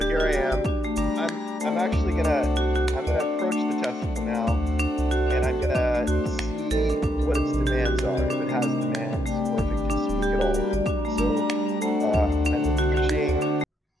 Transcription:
Already playing: D1 G3 D4 G4
0.01 G4, shaker
0.20 F#4, shaker
0.32 G3 A#3 D4 G4, shaker
0.51 G1 D5, shaker
0.65 D4, kick, shaker
0.84 A3, shaker
0.96 G1 G3 D4 A#5, shaker
1.15 shaker
1.29 finger snap, shaker
1.48 shaker
1.59 A3 C4 D4, shaker
1.63 F#4
1.79 shaker
1.92 D2 D4, kick, shaker
2.11 shaker
2.24 D4, shaker
2.43 C2, shaker
2.56 F#4, shaker
2.75 F#4, shaker
2.88 A3 C4 D4 F#4, finger snap, shaker
3.06 D2 D5, shaker
3.20 D4, shaker
3.39 A3, shaker
3.52 A3 C4 D4 F#4, shaker
3.71 shaker
3.84 finger snap, shaker
4.02 kick, shaker
4.14 A3 C4 D4 F#4, shaker
4.34 shaker
4.47 D2 D4, kick, shaker
4.66 shaker
4.79 D4, shaker
4.98 C2, shaker
5.11 F#4, shaker
5.30 F#4, shaker
5.42 A3 C4 D4 F#4, kick, shaker
5.62 D2 D5, shaker
5.75 D4, kick, shaker
5.94 A3, shaker
6.06 D2 A3 C4 D4 F#4 C5, shaker
6.25 kick, shaker
6.39 A1, finger snap, shaker
6.58 shaker
6.69 A1 D#3 G3 C4 A4, shaker
6.90 D4, shaker
7.02 C2 C3 D4, kick, shaker
7.22 shaker
7.34 D4, shaker
7.48 C4
7.53 A#1, shaker
7.66 G4, shaker
7.85 F#4, shaker
7.97 D#3 G3 C4, finger snap, shaker
8.17 C2 D5, shaker
8.30 D4, shaker
8.49 A3, shaker
8.61 D#3 G3 C4 D4, shaker
8.81 shaker
8.95 finger snap, shaker
9.13 kick, shaker
9.24 G3 A3 D4, shaker
9.28 G4
9.45 shaker
9.58 G1 G3 D4, kick, shaker
9.77 shaker
9.90 D4, shaker
10.09 D1, shaker
10.15 D4
10.22 G4, shaker
10.41 F#4, shaker
10.53 G3 A#3 D4 G4, shaker
10.73 G1 D5 A#5, shaker
10.86 D4, kick, shaker
11.05 A3, shaker
11.17 G1 G3 D4 A#5, shaker
11.37 shaker
11.50 finger snap, shaker
11.69 shaker
11.80 A3 C4 D4 F#4, shaker
12.00 shaker
12.13 D2 D3 D4, kick, shaker
12.32 shaker
12.45 D4 F#5, shaker
12.64 C2, shaker
12.77 F#4, shaker
12.85 C5
12.96 F#4, shaker
13.09 A3 C4 D4 F#4, finger snap, shaker
13.28 D2 D5, shaker
13.41 D4, shaker
13.60 shaker

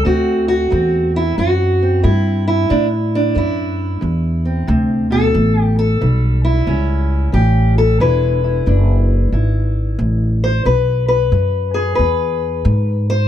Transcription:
0.05 D2 D3 A3 C4 F#4
0.48 F#4
0.70 E2 A3 C4
1.16 E4
1.38 F#2 A2 F#4
1.82 C4
2.03 G2 A3 E4
2.48 E4
2.69 A2 D3 D4
3.15 D4
3.35 F#2 A3 E4
4.01 E2 A2
4.45 C4
4.67 D2 C3
5.11 B2 A4
5.34 A1 A2
5.62 G4
5.79 A4
6.01 B1 E3 G3
6.45 E4
6.67 C#2 E2 C#4
7.32 A1 E3 G4
7.78 A4
8.00 E1 E2 G#3 D4 E4 B4
8.44 E4
8.66 F#1 G#3 D4
9.32 G#1 E2 E4
9.99 A1 G#3
10.44 C5
10.65 B1 E2 B4
11.08 B4
11.32 F#2 G#3
11.74 G#4
11.95 E2 B4
11.99 E2
12.65 G#2 G#3
13.10 C5

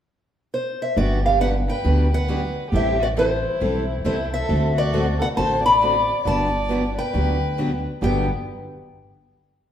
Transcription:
0.54 C5
0.82 E5
0.96 G1 D3 F#3 B3 D4 F#4 G4 D5
1.24 G4 F5
1.40 D3 F#3 B3 D4 G4 B4 F#5
1.68 B4 G5
1.84 D2 D3 F#3 B3 D4 G4
2.13 B4 F#5
2.28 D3 F#3 B3 D4 G4
2.71 A1 E3 G3 C4 E4 G4 A4
2.76 E5
3.00 F#4 D5
3.17 E3 G3 C4 E4 A4 C5
3.60 B1 E3 G3 C4 E4 A4
4.04 C2 E3 G3 C4 E4 A4 C5
4.33 A4 E5
4.49 D2 D3 A3 C4 F#4 A4
4.76 F#4 D5
4.94 D3 A3 C4 F#4 A4
5.19 A4 F#5
5.36 A1 D3 A3 C4 F#4 A4 C5 A5
5.64 D5 B5
5.82 D3 A3 C4 F#4 A4
6.24 G1 D3 F#3 B3 D4 G4 D5 A5
6.70 D3 F#3 B3 D4 G4
6.98 B4 G5
7.14 D2 D3 F#3 B3 D4 G4
7.58 D3 F#3 B3 D4 G4
8.02 G1 G2 D3 F#3 B3 D4 G4 G5

